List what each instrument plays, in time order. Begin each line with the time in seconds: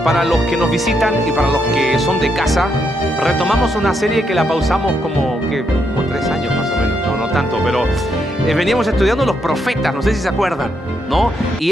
Already playing: trombone section F3 D4, woodwind section A#3 F4 D5
0.06 double bass section A#1, tuba A#1, cello section A#2, viola section A#3 F4, french horn section A#4, violin section D5 A#5, trumpet section A#5, taiko mid
0.32 tuba A#1, double bass section A#1, cello section A#2, viola section A#3 F4, violin section D5, taiko
0.59 tuba A#1, double bass section A#1, cello section A#2, viola section A#3 F4, violin section D5
0.85 double bass section A#1, tuba A#1, cello section A#2, viola section A#3 F4, french horn section A4, violin section D5 A5, trumpet section A5
1.12 tuba A#1, double bass section A#1, cello section A#2, viola section A#3 F4, violin section D5
1.38 double bass section A#1, tuba A#1, cello section A#2, viola section A#3 F4, violin section D5, taiko
1.63 cello section A#2, violin section D5
1.67 tuba A#1, double bass section A#1, viola section A#3 F4
1.92 double bass section A#1, tuba A#1, cello section A#2, viola section A#3 F4, violin section D5, taiko mid
2.19 tuba A#1, double bass section A#1, cello section A#2, viola section A#3 F4, violin section D5
2.45 tuba D#2, double bass section D#2, cello section D#2, trombone section A#2 G3, viola section A#3 G4, woodwind section G4 D#5, violin section D#5 G5, trumpet section G5, taiko
2.50 french horn section G4
2.73 tuba D#2, cello section D#2, double bass section D#2, viola section A#3 G4, violin section D#5, taiko mid
3.00 tuba D#2, cello section D#2, double bass section D#2, viola section A#3 G4, violin section D#5
3.27 cello section D#2, tuba D#2, double bass section D#2, viola section A#3 G4, violin section D#5, taiko mid
3.53 cello section D#2, double bass section D#2, tuba D#2, viola section A#3 G4, violin section D#5, taiko
3.81 cello section D#2, tuba D#2, double bass section D#2, viola section A#3 G4, violin section D#5
4.07 double bass section D#2, cello section D#2, tuba D#2, viola section A#3 G4, french horn section G4, violin section D#5 G5, trumpet section G5
4.34 double bass section D#2, tuba D#2, cello section D#2, viola section A#3 G4, violin section D#5
4.60 double bass section D#2, tuba D#2, cello section D#2, viola section A#3 G4, violin section D#5, taiko
4.87 double bass section D#2, tuba D#2, cello section D#2, viola section A#3 G4, violin section D#5
5.13 double bass section D#2, cello section D#2, tuba D#2, viola section A#3 G4, violin section D#5, taiko mid
5.41 tuba D#2, double bass section D#2, cello section D#2, viola section A#3 G4, violin section D#5
5.66 tuba F1, double bass section F1, cello section F2, viola section A3 G4, woodwind section A3 C5 F5, french horn section F4, violin section C5 F5, trumpet section F5, taiko
5.96 tuba F1, double bass section F1, cello section F2, viola section A3 G4, violin section C5, taiko mid
6.23 tuba F1, double bass section F1, cello section F2, viola section A3 G4, violin section C5
6.49 tuba F1, double bass section F1, cello section F2, trombone section A3, viola section A3 G4, violin section C5, taiko mid
6.77 double bass section F1, tuba F1, cello section F2, viola section A3 G4, violin section C5, taiko
7.03 tuba F1, double bass section F1, cello section F2, viola section A3 G4, violin section C5
7.29 tuba F1, double bass section F1, cello section F2, viola section A3 G4, french horn section A4, violin section C5 A5, trumpet section A5
7.56 double bass section F1, tuba F1, cello section F2, viola section A3 G4, violin section C5
7.84 double bass section F1, tuba F1, cello section F2, viola section A3 G4, violin section C5, taiko
8.10 tuba F1, double bass section F1, cello section F2, viola section A3 G4, french horn section D4, violin section C5 D5, trumpet section D5
8.39 tuba F1, double bass section F1, cello section F2, viola section A3 G4, violin section C5, taiko mid
8.65 tuba F1, double bass section F1, cello section F2, viola section A3 G4, violin section C5
8.91 double bass section C2, tuba C2, cello section C2, trombone section D#3 G3, viola section G3 D#4, french horn section C4, woodwind section C4 G4 D#5, violin section C5, trumpet section C5, taiko, reverse cymbal
8.97 violin section C5
9.20 double bass section C2, cello section C2, tuba C2, viola section G3 D#4, violin section C5, taiko mid
9.48 cello section C2, double bass section C2, tuba C2, viola section G3 D#4, violin section C5
9.75 tuba C2, cello section C2, double bass section C2, viola section G3 D#4, violin section C5, taiko mid
10.02 tuba C2, cello section C2, double bass section C2, viola section G3 D#4, violin section C5, taiko
10.29 double bass section C2, tuba C2, cello section C2, viola section G3 D#4, violin section C5
10.56 tuba F1, double bass section F1, cello section F2, trombone section F3 A3, french horn section C4, viola section F4, woodwind section A4 F5, violin section C5, trumpet section C5
10.60 timpani F2, viola section A3
10.68 timpani F2
10.76 timpani F2
10.84 double bass section F1, tuba F1, timpani F2, cello section F2, viola section A3 F4, violin section C5
10.91 timpani F2
10.99 timpani F2
11.05 timpani F2
11.13 tuba F1, double bass section F1, timpani F2, cello section F2, viola section A3 F4, violin section C5, taiko
11.22 timpani F2
11.30 timpani F2
11.37 timpani F2, taiko high
11.42 tuba F1, double bass section F1, cello section F2, timpani F2, viola section A3 F4, violin section C5
11.53 timpani F2